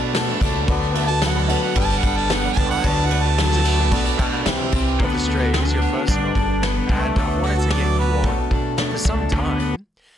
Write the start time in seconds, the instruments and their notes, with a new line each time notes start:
Already playing: upright bass B2, clean electric guitar B2, steel-string acoustic guitar F#3 A3 D4 A4, accordion D4 F#4 A4 B4, upright piano A4 B4 D5
0.13 steel-string acoustic guitar B2 F#3 A3 D4 A4, snare, ride, tambourine
0.27 steel-string acoustic guitar A3 D4 A4
0.40 upright bass C#2, steel-string acoustic guitar F#3 A3 D4 A4, kick, ride, tambourine
0.67 upright bass D2, steel-string acoustic guitar D3 F#3 B3 F#4 A4, accordion D4 F#4 A4 B4, upright piano F#4 B4 D5, kick, ride
0.83 tambourine
0.94 steel-string acoustic guitar F#3 B3 F#4 A4, clean electric guitar A3, upright piano F#4 B4 E5, ride
1.07 steel-string acoustic guitar B3 F#4 A4, harmonica A5
1.21 steel-string acoustic guitar D3 F#3 B3 F#4 A4, harmonica F#5, snare, ride, tambourine
1.43 steel-string acoustic guitar F#3, harmonica A5
1.48 steel-string acoustic guitar B3 F#4 A4, upright piano F#4 B4 D5, ride, tambourine
1.61 steel-string acoustic guitar B3 F#4 A4, harmonica F#5
1.74 upright bass G1, steel-string acoustic guitar G3 B3 D4 A4, accordion D4 G4 A4 B4, upright piano G4 A4 B4, kick, ride
1.80 harmonica A5
1.89 steel-string acoustic guitar B3 D4 A4, tambourine
1.98 harmonica F#5
2.03 upright bass G1, steel-string acoustic guitar G3 B3 D4 A4, kick, ride, tambourine
2.17 harmonica A5
2.30 steel-string acoustic guitar G3 B3 D4 A4, snare, ride, tambourine
2.35 harmonica F#5
2.43 steel-string acoustic guitar B3 D4 A4
2.53 harmonica A5
2.57 upright bass C#2, steel-string acoustic guitar G3 B3 D4 A4, kick, ride, tambourine
2.70 harmonica F#5
2.83 upright bass D2, steel-string acoustic guitar D3 F#3 B3 F#4 A4, accordion D4 F#4 A4 B4, upright piano F#4 B4 D5, kick, ride, tambourine
2.88 harmonica A5
3.05 harmonica F#5
3.10 steel-string acoustic guitar F#3 B3 F#4 A4, clean electric guitar A3, upright piano F#4 B4 D5, ride, tambourine
3.22 steel-string acoustic guitar B3 F#4 A4, harmonica A5, tambourine
3.37 steel-string acoustic guitar D3 F#3 B3 F#4 A4, snare, ride, tambourine
3.64 steel-string acoustic guitar F#3 B3 F#4 A4, upright piano F#4 B4 E5, ride, tambourine
3.78 steel-string acoustic guitar B3 F#4 A4, tambourine
3.91 upright bass B1, steel-string acoustic guitar B2 F#3 A3 D4 A4, accordion D4 F#4 A4 B4, upright piano A4 B4 D5, kick, ride, tambourine
4.06 steel-string acoustic guitar A3 D4 A4, tambourine
4.19 upright bass B2, steel-string acoustic guitar F#3 A3 D4 A4, kick, ride, tambourine
4.33 tambourine
4.45 upright bass C2, steel-string acoustic guitar C3 E3 C4 E4 G4, accordion C4 E4 G4 C5, upright piano G4 C5 E5, snare, ride, tambourine
4.59 steel-string acoustic guitar C4 E4 G4
4.72 upright bass C2, steel-string acoustic guitar E3 C4 E4 G4, kick, ride, tambourine
4.87 tambourine
4.99 upright bass D2, steel-string acoustic guitar D3 F#3 B3 F#4 A4, kick, open hi-hat
5.27 steel-string acoustic guitar F#3 B3 F#4 A4, clean electric guitar A3, open hi-hat
5.40 steel-string acoustic guitar B3 F#4 A4
5.53 steel-string acoustic guitar D3 F#3 B3 F#4 A4, lead electric guitar D4, snare, open hi-hat
5.66 steel-string acoustic guitar B3 F#4 A4
5.79 steel-string acoustic guitar F#3 B3 F#4 A4, open hi-hat
5.94 steel-string acoustic guitar B3 F#4 A4
6.07 upright bass G1, steel-string acoustic guitar G3 B3 D4 A4, kick, open hi-hat
6.21 steel-string acoustic guitar B3 D4 A4
6.34 upright bass G1, steel-string acoustic guitar G3 B3 D4 A4, kick, open hi-hat
6.61 steel-string acoustic guitar G3 B3 D4 A4, snare, open hi-hat
6.75 steel-string acoustic guitar B3 D4 A4
6.89 upright bass C#2, steel-string acoustic guitar G3 B3 D4 A4, lead electric guitar A3, kick, open hi-hat
7.16 upright bass D2, steel-string acoustic guitar D3 F#3 B3 F#4 A4, kick, open hi-hat
7.43 steel-string acoustic guitar F#3 B3 F#4 A4, clean electric guitar A3, harmonica F#4, open hi-hat
7.56 steel-string acoustic guitar B3 F#4 A4, harmonica A4
7.70 steel-string acoustic guitar D3 F#3 B3 F#4 A4, harmonica D5, snare, open hi-hat
7.96 steel-string acoustic guitar F#3 B3 F#4 A4, harmonica B4, open hi-hat
8.10 steel-string acoustic guitar B3 F#4 A4
8.23 upright bass B1, steel-string acoustic guitar B2 F#3 A3 D4 A4, kick, open hi-hat
8.37 steel-string acoustic guitar A3 D4 A4
8.50 upright bass B2, steel-string acoustic guitar F#3 A3 D4 A4, kick, open hi-hat
8.77 steel-string acoustic guitar B2 F#3 A3 D4 A4, snare, open hi-hat
8.91 steel-string acoustic guitar A3 D4 A4
9.03 upright bass C#2, steel-string acoustic guitar F#3 A3 D4 A4, kick, open hi-hat
9.32 upright bass D2, steel-string acoustic guitar D3 F#3 B3 F#4 A4, kick, open hi-hat
9.58 steel-string acoustic guitar F#3 B3 F#4 A4, clean electric guitar A3, open hi-hat
9.72 steel-string acoustic guitar F#4 A4